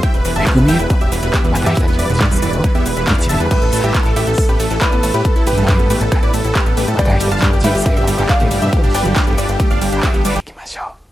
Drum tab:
CC |----------------|----------------|x---------------|----------------|
RD |----------------|----------------|x-x-x-x-x-x-x-x-|x-x-x-x-x-x-x-x-|
HH |xxoxxxoxxxoxxxox|xxoxxxoxxxoxxxox|xxoxxxoxxxoxxxox|xxoxxxoxxxoxxxox|
SH |xxxxxxxxxxxxxxxx|xxxxxxxxxxxxxxxx|xxxxxxxxxxxxxxxx|xxxxxxxxxxxxxxxx|
CP |----x-------x---|----x-------x---|----x-------x---|----x-------x---|
BD |o---o---o---o---|o---o---o---o---|o---o---o---o---|o---o---o---o---|

CC |----------------|----------------|
RD |x-x-x-x-x-x-x-x-|x-x-x-x-x-x-x-x-|
HH |xxoxxxoxxxoxxxox|xxoxxxoxxxoxxxo-|
SH |xxxxxxxxxxxxxxxx|xxxxxxxxxxxxxxxx|
CP |----x-------x---|----x-------x---|
BD |o---o---o---o---|o---o---o---o---|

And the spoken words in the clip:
恵みへと私たちの人生を導こうとされています。祈りの中に私たちの人生が置かれていることを信じて歩いていきましょ